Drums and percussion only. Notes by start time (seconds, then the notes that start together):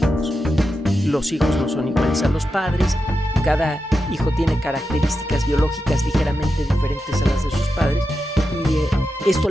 0.03 kick, closed hi-hat, shaker
0.17 shaker
0.30 open hi-hat, shaker
0.45 high conga, shaker
0.58 kick, snare, closed hi-hat, muted conga, shaker
0.73 shaker
0.86 open hi-hat, muted conga, low conga, shaker
1.00 shaker
1.41 kick, snare, crash
1.97 kick, snare, crash
2.24 kick, closed hi-hat, muted conga
2.53 muted conga
2.66 high conga
2.80 kick, snare, closed hi-hat, muted conga
3.08 muted conga, low conga
3.36 kick, closed hi-hat, muted conga, high conga, low conga
3.64 high conga
3.91 kick, snare, closed hi-hat, muted conga, high conga
4.07 low conga
4.21 high conga
4.47 kick, closed hi-hat, muted conga
4.75 snare, open hi-hat, muted conga
4.90 high conga
5.03 kick, snare, closed hi-hat, muted conga
5.30 open hi-hat, low conga
5.58 kick, closed hi-hat, muted conga, high conga, low conga
5.86 open hi-hat, muted conga, high conga
6.14 kick, snare, closed hi-hat, muted conga, high conga
6.30 low conga
6.42 open hi-hat, muted conga, high conga
6.70 kick, closed hi-hat, muted conga
6.98 open hi-hat
7.12 high conga
7.26 kick, snare, closed hi-hat, muted conga
7.52 open hi-hat, muted conga, low conga
7.81 kick, closed hi-hat, muted conga, high conga, low conga
8.09 open hi-hat, muted conga, high conga
8.36 kick, snare, closed hi-hat, muted conga, high conga
8.51 low conga
8.64 open hi-hat, high conga
8.92 kick, closed hi-hat
9.20 snare, open hi-hat, muted conga
9.33 high conga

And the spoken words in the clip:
vivos. Los hijos no son iguales a los padres, cada hijo tiene características biológicas ligeramente diferentes a las de sus padres, y eh, esto